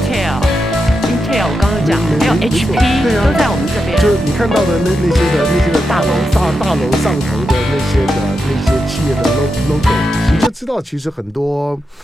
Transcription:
0.00 0.42 G2 medium
0.00 0.43 G2 medium
0.00 0.43 D3 medium
0.00 0.43 G3 medium
0.00 0.44 G3 medium
0.00 0.42 B3 medium
0.00 0.44 B3 medium
0.00 0.42 D4 medium
0.00 0.45 D4 medium
0.00 0.46 D5 medium
0.13 0.35 G1 medium
0.13 open hi-hat soft
0.42 0.65 A1 medium
0.42 1.31 A2 medium
0.42 1.35 E3 medium
0.42 1.32 A3 medium
0.42 1.32 C#4 medium
0.42 0.74 C#5 medium
0.42 kick medium
0.42 open hi-hat medium
0.46 1.32 E4 medium
0.72 0.95 A1 medium
0.72 1.27 E5 medium
0.72 open hi-hat medium
0.88 kick medium
1.03 1.25 A1 medium
1.03 snare loud
1.03 open hi-hat medium
1.29 2.45 E5 medium
1.33 1.54 A1 medium
1.33 2.80 A2 medium
1.33 2.79 E3 medium
1.33 2.80 A3 medium
1.33 2.79 C#4 medium
1.33 2.79 E4 medium
1.33 open hi-hat soft
1.62 1.83 A1 medium
1.62 kick loud
1.62 open hi-hat medium
1.92 2.12 A1 medium
1.92 open hi-hat soft
2.20 2.42 A1 medium
2.20 snare loud
2.20 open hi-hat medium
2.51 2.71 F#1 medium
2.51 open hi-hat soft
2.77 3.01 E1 medium
2.77 3.67 E3 medium
2.77 3.68 G3 medium
2.77 3.34 F#5 medium
2.77 kick medium
2.77 open hi-hat medium
2.82 3.68 B3 medium
2.82 3.68 E4 medium
3.09 3.30 E1 medium
3.09 open hi-hat soft
3.25 kick medium
3.34 3.92 E5 medium
3.39 3.60 E1 medium
3.39 snare loud
3.39 open hi-hat medium
3.68 3.89 E1 medium
3.68 5.16 G3 medium
3.68 5.15 B3 medium
3.68 5.15 E4 medium
3.68 open hi-hat soft
3.72 5.16 E3 medium
3.93 4.51 D5 medium
3.93 open hi-hat medium
3.98 4.19 E1 medium
3.98 kick loud
4.27 4.48 E1 medium
4.27 open hi-hat medium
4.51 5.15 C#5 medium
4.56 4.78 E1 medium
4.56 snare medium
4.56 open hi-hat medium
4.86 5.08 C#2 medium
4.86 open hi-hat medium
5.10 5.44 B4 medium
5.15 5.36 D2 medium
5.15 6.03 D3 medium
5.15 6.03 F#3 medium
5.15 6.03 A3 medium
5.15 6.03 D4 medium
5.15 kick loud
5.15 open hi-hat medium
5.39 5.97 D5 medium
5.45 5.66 D2 medium
5.45 open hi-hat medium
5.60 kick medium
5.74 5.95 D2 medium
5.74 snare loud
5.74 open hi-hat medium
5.98 7.15 D5 medium
6.03 6.25 D2 medium
6.03 7.50 D3 medium
6.03 7.50 F#3 medium
6.03 7.49 A3 medium
6.03 7.49 D4 medium
6.03 open hi-hat soft
6.32 6.54 D2 medium
6.32 kick loud
6.32 open hi-hat medium
6.63 6.83 D2 medium
6.63 open hi-hat soft
6.92 7.12 D2 medium
6.92 snare medium
6.92 open hi-hat medium
7.21 7.42 D2 medium
7.21 open hi-hat soft
7.49 7.71 G1 medium
7.49 8.37 G2 medium
7.49 8.37 D3 medium
7.49 8.37 G3 medium
7.49 8.38 B3 medium
7.49 8.37 D4 medium
7.49 8.05 A5 medium
7.49 kick loud
7.49 open hi-hat medium
7.79 8.00 G1 medium
7.79 open hi-hat soft
7.94 kick medium
8.08 8.30 G1 medium
8.08 8.64 G5 medium
8.08 snare loud
8.08 open hi-hat medium
8.38 8.59 G1 medium
8.38 9.84 G2 medium
8.38 9.84 D3 medium
8.38 9.84 G3 medium
8.38 9.84 B3 medium
8.38 9.83 D4 medium
8.38 open hi-hat soft
8.66 8.88 G1 medium
8.66 9.15 E5 medium
8.66 kick loud
8.66 open hi-hat medium
8.95 9.18 G1 medium
8.95 open hi-hat soft
9.17 9.25 E5 medium
9.24 9.47 G1 medium
9.24 9.87 D5 medium
9.24 snare loud
9.24 open hi-hat medium
9.54 9.76 B1 medium
9.54 open hi-hat soft
9.83 10.05 A1 medium
9.83 10.47 A2 medium
9.83 10.47 E3 medium
9.83 10.47 A3 medium
9.83 10.47 C#4 medium
9.83 10.47 E4 medium
9.83 10.46 B5 medium
9.83 kick loud
9.83 open hi-hat medium
10.13 10.35 A1 medium
10.13 open hi-hat soft
10.28 kick medium
10.42 snare loud
10.42 open hi-hat medium

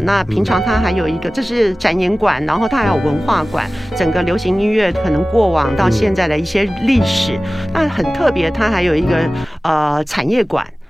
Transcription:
0.00 0.69 A1 medium
0.00 0.73 G3 soft
0.00 0.71 A3 soft
0.00 0.75 C4 soft
0.00 0.75 E4 medium
0.00 0.39 G4 medium
0.00 0.39 C5 medium
0.00 0.39 E5 medium
0.48 2.48 A4 medium
0.48 2.48 C5 medium
0.48 2.54 F#5 loud
0.69 2.79 F#3 medium
0.69 2.81 A3 soft
0.73 2.77 D2 medium
0.73 2.83 C4 soft
0.80 2.85 E4 medium
2.55 2.86 F#5 medium
2.82 4.52 G1 medium
2.82 6.96 G3 soft
2.82 4.54 A3 soft
2.82 6.96 B3 soft
2.82 5.63 D4 medium
2.82 4.87 D5 medium
2.86 3.90 B4 medium
2.86 3.91 G5 medium
3.92 4.93 A4 medium
3.92 5.63 B4 medium
3.92 4.88 F#5 medium
4.56 6.95 A3 soft
4.56 muted upright bass stroke soft
4.91 6.92 D2 medium
4.95 6.94 A4 medium
4.95 5.59 C#5 medium
4.95 6.94 F#5 medium
5.65 6.94 D4 medium
5.65 6.94 G4 medium
5.65 6.68 B4 medium
6.68 6.96 G5 medium
6.94 7.94 F#2 medium
6.94 9.01 G#3 medium
6.94 9.00 A3 medium
6.94 9.02 C#4 medium
6.99 9.03 E4 medium
6.99 8.02 C#5 medium
6.99 8.03 E5 medium
6.99 8.04 A5 medium
7.98 8.97 C#2 medium
8.04 9.00 C#5 medium
8.04 9.00 E5 medium
8.04 9.00 G#5 medium
8.99 9.45 B1 medium
8.99 9.45 F#3 medium
8.99 9.45 A3 soft
8.99 9.45 C#4 soft
9.05 9.45 D#4 medium
9.05 9.45 F#4 medium
9.05 9.45 A4 medium
9.05 9.45 D#5 medium

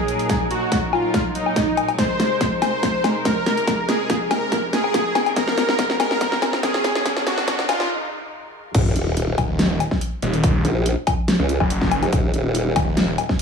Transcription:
0.00 1.94 A#2 medium
0.00 1.94 F#3 medium
0.00 8.71 D#4 medium
0.00 0.43 G#4 loud
0.00 1.94 A#4 medium
0.08 closed hi-hat medium
0.19 closed hi-hat soft
0.29 kick loud
0.29 snare medium
0.29 closed hi-hat medium
0.51 0.77 F#4 medium
0.51 closed hi-hat soft
0.72 kick medium
0.72 snare medium
0.72 closed hi-hat medium
0.93 1.20 F4 medium
0.93 low woodblock medium
1.14 kick loud
1.14 snare medium
1.14 closed hi-hat medium
1.35 1.90 D#4 loud
1.35 closed hi-hat medium
1.46 low woodblock medium
1.56 kick medium
1.56 snare medium
1.56 closed hi-hat medium
1.77 closed hi-hat medium
1.77 low woodblock medium
1.88 closed hi-hat soft
1.88 low woodblock medium
1.98 8.71 C3 medium
1.98 8.71 G#3 medium
1.98 8.71 A#4 medium
1.98 2.54 C5 loud
1.98 kick loud
1.98 snare medium
1.98 closed hi-hat medium
1.98 riser medium
2.20 snare medium
2.20 closed hi-hat medium
2.41 kick loud
2.41 snare medium
2.41 closed hi-hat medium
2.62 3.17 C5 loud
2.62 snare medium
2.62 open hi-hat medium
2.62 low woodblock medium
2.83 kick loud
2.83 snare medium
2.83 closed hi-hat medium
3.04 snare medium
3.04 closed hi-hat medium
3.04 low woodblock medium
3.25 3.81 A#4 loud
3.25 kick loud
3.25 snare medium
3.25 closed hi-hat medium
3.46 snare medium
3.46 closed hi-hat medium
3.57 closed hi-hat soft
3.67 kick loud
3.67 snare medium
3.67 closed hi-hat medium
3.89 4.15 G#4 medium
3.89 snare medium
3.89 closed hi-hat medium
4.10 kick medium
4.10 snare medium
4.10 closed hi-hat medium
4.31 4.58 A#4 medium
4.31 snare medium
4.31 open hi-hat loud
4.31 low woodblock medium
4.52 kick loud
4.52 snare medium
4.52 closed hi-hat medium
4.73 5.28 G#4 loud
4.73 snare medium
4.73 closed hi-hat medium
4.84 low woodblock medium
4.94 kick loud
4.94 snare medium
4.94 closed hi-hat medium
5.15 snare medium
5.15 closed hi-hat medium
5.15 low woodblock medium
5.26 closed hi-hat soft
5.26 low woodblock medium
5.36 5.92 A#4 loud
5.36 kick loud
5.36 snare medium
5.36 closed hi-hat medium
5.47 snare medium
5.58 snare loud
5.58 closed hi-hat medium
5.69 snare medium
5.79 kick loud
5.79 snare loud
5.79 closed hi-hat medium
5.90 snare medium
6.00 6.55 A#4 medium
6.00 snare loud
6.00 open hi-hat loud
6.00 low woodblock medium
6.11 snare medium
6.21 kick loud
6.21 snare loud
6.21 closed hi-hat medium
6.32 snare medium
6.42 snare loud
6.42 closed hi-hat medium
6.42 low woodblock medium
6.53 snare medium
6.63 7.19 G#4 loud
6.63 kick loud
6.63 snare loud
6.63 closed hi-hat medium
6.74 snare medium
6.84 snare loud
6.84 closed hi-hat medium
6.95 snare medium
6.95 closed hi-hat soft
7.06 kick loud
7.06 snare loud
7.06 closed hi-hat medium
7.17 snare medium
7.27 7.53 F#4 medium
7.27 snare loud
7.27 closed hi-hat medium
7.38 snare medium
7.48 kick loud
7.48 snare loud
7.48 closed hi-hat medium
7.59 snare medium
7.69 7.90 F4 medium
7.69 snare loud
7.69 open hi-hat loud
7.69 low woodblock medium
7.80 snare loud
8.75 8.94 D#1 medium
8.75 kick loud
8.75 closed hi-hat medium
8.75 crash loud
8.75 sub drop medium
8.96 9.36 D#1 loud
8.96 closed hi-hat medium
9.17 closed hi-hat medium
9.38 9.79 D#1 loud
9.38 kick loud
9.38 open hi-hat medium
9.38 low woodblock medium
9.59 snare loud
9.59 closed hi-hat medium
9.80 closed hi-hat medium
9.80 low woodblock medium
9.91 kick medium
9.91 snare soft
10.01 closed hi-hat medium
10.22 10.63 D#1 loud
10.22 closed hi-hat medium
10.34 closed hi-hat soft
10.44 kick loud
10.44 closed hi-hat medium
10.65 10.95 A#1 medium
10.65 closed hi-hat medium
10.86 closed hi-hat medium
11.07 kick loud
11.07 open hi-hat medium
11.07 low woodblock medium
11.28 snare loud
11.28 closed hi-hat medium
11.39 11.59 C#2 loud
11.49 closed hi-hat medium
11.60 12.01 F#1 loud
11.60 kick medium
11.60 low woodblock medium
11.70 closed hi-hat medium
11.81 kick medium
11.81 snare soft
11.91 closed hi-hat medium
11.91 low woodblock medium
12.02 12.11 F1 loud
12.02 closed hi-hat soft
12.02 low woodblock medium
12.13 12.32 D#1 medium
12.13 kick loud
12.13 closed hi-hat medium
12.34 12.74 D#1 loud
12.34 closed hi-hat medium
12.55 closed hi-hat medium
12.76 13.17 D#1 medium
12.76 kick loud
12.76 open hi-hat medium
12.76 low woodblock medium
12.97 snare loud
12.97 closed hi-hat medium
13.18 closed hi-hat medium
13.18 low woodblock medium
13.29 kick medium
13.29 snare soft

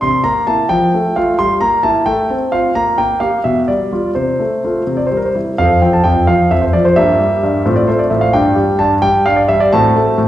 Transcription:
0.01 0.24 C3 medium
0.01 0.24 C6 medium
0.24 0.46 A#3 soft
0.24 0.44 A#5 medium
0.47 0.64 A#3 soft
0.47 0.64 E4 soft
0.47 0.68 A5 medium
0.69 0.92 F3 medium
0.69 1.15 G5 medium
0.94 1.15 A3 soft
1.16 1.33 A3 soft
1.16 1.33 F4 soft
1.16 1.36 F5 medium
1.39 1.61 G3 medium
1.39 1.52 C6 medium
1.61 1.82 A#3 soft
1.61 1.84 A#5 medium
1.83 2.00 A#3 soft
1.83 2.00 E4 soft
1.83 2.06 A5 medium
2.06 2.29 A3 medium
2.06 2.33 G5 medium
2.30 2.51 C4 soft
2.52 2.69 C4 soft
2.52 2.69 F4 soft
2.52 2.75 F5 medium
2.75 2.97 A#3 medium
2.75 2.98 A#5 medium
2.98 3.19 A#3 soft
2.98 3.19 G5 medium
3.20 3.38 A#3 soft
3.20 3.38 G4 soft
3.20 3.42 F5 medium
3.44 3.68 B2 medium
3.44 3.58 E5 medium
3.68 3.91 G3 soft
3.68 4.12 D5 medium
3.92 4.10 G3 soft
3.92 4.10 F4 soft
4.15 4.39 C3 soft
4.15 4.97 C5 medium
4.40 4.63 A3 soft
4.64 4.81 A3 soft
4.64 4.81 F4 soft
4.87 5.10 C3 soft
4.97 5.07 D5 soft
5.06 5.16 C5 medium
5.11 5.34 G3 soft
5.17 5.26 A#4 soft
5.25 5.35 C5 soft
5.35 5.52 G3 soft
5.35 5.52 E4 soft
5.58 5.81 F2 medium
5.58 6.93 C4 soft
5.58 6.93 A4 soft
5.58 5.79 F5 medium
5.82 6.04 F3 medium
5.82 5.93 G5 medium
5.93 6.05 A5 medium
6.04 6.27 F2 soft
6.04 6.25 G5 medium
6.27 6.50 F3 medium
6.27 6.51 F5 medium
6.51 6.73 F2 medium
6.51 6.62 E5 medium
6.61 6.73 C5 medium
6.73 6.96 F3 soft
6.73 6.85 D5 medium
6.85 6.97 C5 medium
6.96 7.19 G2 medium
6.96 7.62 A#3 soft
6.96 7.62 G4 soft
6.96 7.73 E5 medium
7.20 7.42 G3 medium
7.43 7.65 G2 medium
7.66 7.88 A2 medium
7.66 8.30 C4 soft
7.66 8.30 F4 soft
7.76 7.88 D5 medium
7.87 8.11 A3 medium
7.87 7.99 C5 medium
7.99 8.11 D5 medium
8.10 8.33 A2 medium
8.10 8.22 E5 medium
8.21 8.33 F5 medium
8.33 8.56 G2 medium
8.33 9.68 D4 soft
8.33 9.69 G4 soft
8.33 8.79 G5 medium
8.56 8.79 G3 medium
8.79 9.02 G2 medium
8.79 8.93 A5 medium
9.02 9.25 G3 medium
9.02 9.25 G5 medium
9.26 9.49 G2 medium
9.26 9.38 F5 medium
9.36 9.49 D5 medium
9.49 9.72 G3 medium
9.49 9.61 E5 medium
9.60 9.72 D5 medium
9.73 9.95 A2 medium
9.73 10.27 C4 soft
9.73 10.27 F#4 soft
9.73 10.27 A5 medium
9.96 10.18 A3 medium
10.18 10.27 A2 medium

